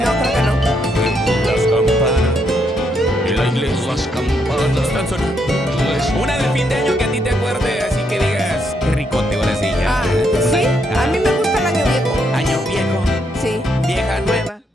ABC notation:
X:1
M:4/4
L:1/8
Q:"Swing" 1/4=198
K:Gmix
V:1 name="Steel-string acoustic guitar"
e d3 f a2 g | B A3 ^c B2 c | c3 B3 z2 | [K:C] z3 ^F G A B c |
^c E G B c d e f | ^f e c B A ^F z2 | B c d _e d e =e f | _e2 z2 c d e =e |
d F A c d f e g | f A d g f e d B | c E G B2 z3 | [K:Am] z3 f e G B e |]
V:2 name="Steel-string acoustic guitar"
[C,F,CDA] z [C,F,CDA] z [C,F,CDA] z [C,F,CDA] z | [B,,^F,A,^D^F] z [B,,F,A,DF] z [B,,F,A,DF] z [B,,F,A,DF] z | [E,B,D^G] z [E,B,DG] z [D,F,B,D=G] z [D,F,B,DG] z | [K:C] [C,E,DG] z [C,E,DG] z [C,E,DG] z [C,E,DG] z |
[^C,E,A,^CG] z [C,E,A,CG] z [C,E,A,CG] z [C,E,A,CG] z | [D,A,D^FA] z [D,A,DFA] z [D,A,DFA] z [D,A,DFA] z | [D,G,B,DG] z [D,G,B,DG] z [D,G,B,DG] z [D,G,B,DG] z | [_E,_A,C_E_A] z [E,A,CEA] z [E,A,CEA] z [E,A,CEA] z |
[F,CDA] z [F,CDA] z [F,CDA] z [F,CDA] z | [D,G,B,DG] z [D,G,B,DG] z [D,G,B,DG] z [D,G,B,DG] z | [C,G,CEG] z [C,G,CEG] z [C,G,CEG] z [C,G,CEG] z | [K:Am] [E,G,CEA] z [E,G,CEA] z [E,G,CEA] z [E,G,CEA] z |]
V:3 name="Upright bass" clef=bass
A,,,2 C,,2 G,,,2 A,,,2 | B,,,2 A,,, z B,,,2 ^D,,2 | E,,2 F,,2 G,,2 B,,2 | [K:C] G,,2 E,,2 D,,2 C,,2 |
A,,,2 D,,2 ^C,,2 B,,,2 | A,,,2 C,,2 D,,2 A,,2 | G,,2 D, z B,,2 G,,2 | _E,,2 C,, z _A,,, z G,,, z |
F,,,2 G,,, z A,,,2 C,, z | D,,2 F,,2 G,,2 B,,2 | C,2 A,,2 G,,2 E,,2 | [K:Am] A,,,2 C,,2 B,,,2 A,,,2 |]